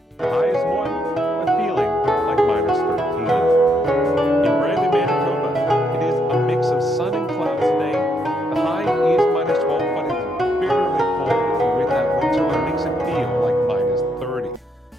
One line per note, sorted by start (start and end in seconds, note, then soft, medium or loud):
0.19 2.02 E2 soft
0.19 2.03 E3 soft
0.19 2.04 G#3 soft
0.19 0.53 B3 soft
0.54 0.84 C#4 medium
0.85 1.15 D#4 soft
1.17 1.46 E4 medium
1.47 1.76 F#4 medium
1.77 2.07 G#4 medium
2.04 3.24 E2 soft
2.04 3.25 E3 soft
2.04 3.25 C#4 soft
2.04 2.37 A4 medium
2.38 2.68 G#4 medium
2.69 2.98 F#4 medium
2.98 3.28 E4 medium
3.26 3.85 E2 soft
3.26 3.85 E3 soft
3.26 3.86 G#3 soft
3.26 3.86 B3 medium
3.84 5.03 D3 soft
3.84 5.04 E3 soft
3.84 5.05 G#3 soft
3.84 4.17 C#4 medium
4.17 4.46 D4 medium
4.46 4.76 E4 medium
4.77 4.92 F#4 medium
4.92 5.08 G#4 medium
5.05 5.66 C#3 soft
5.05 5.68 E3 soft
5.05 5.68 A3 soft
5.05 5.53 A4 medium
5.55 5.71 E4 soft
5.67 6.29 B2 soft
5.67 6.30 D#3 soft
5.67 6.31 B3 soft
5.67 6.31 G#4 medium
6.30 7.55 B2 soft
6.30 7.56 D#3 soft
6.30 7.57 B3 soft
6.30 7.10 F#4 soft
7.13 7.28 E4 soft
7.29 7.45 D#4 medium
7.46 7.61 C#4 soft
7.58 8.81 G#2 soft
7.58 8.82 D#3 soft
7.58 7.92 B3 medium
7.93 8.23 C#4 medium
8.25 8.55 D#4 medium
8.56 8.86 E4 medium
8.84 9.45 E2 soft
8.84 9.45 E3 soft
8.84 9.46 B3 soft
8.84 9.17 F#4 medium
9.18 9.47 G#4 medium
9.46 10.64 F2 soft
9.46 10.66 B3 soft
9.46 9.78 C#4 medium
9.79 10.08 D#4 medium
10.10 10.38 F4 medium
10.40 10.68 F#4 medium
10.66 11.27 F#2 soft
10.66 11.27 F#3 soft
10.66 11.28 C#4 soft
10.66 10.99 G#4 medium
10.99 11.29 A#4 medium
11.26 11.87 G#2 soft
11.26 11.88 E3 soft
11.26 11.89 G#3 soft
11.30 11.59 A#3 medium
11.60 11.88 B3 medium
11.87 12.48 F#2 soft
11.87 12.49 D#3 soft
11.87 12.49 B3 soft
11.87 12.20 C#4 medium
12.21 12.37 D#4 medium
12.37 12.52 E4 medium
12.49 13.11 F#2 soft
12.49 13.12 E3 soft
12.49 13.13 A#3 soft
12.49 12.97 D#4 medium
13.00 13.15 C#4 soft
13.11 14.56 B2 soft
13.11 14.56 D#3 soft
13.11 14.56 B3 medium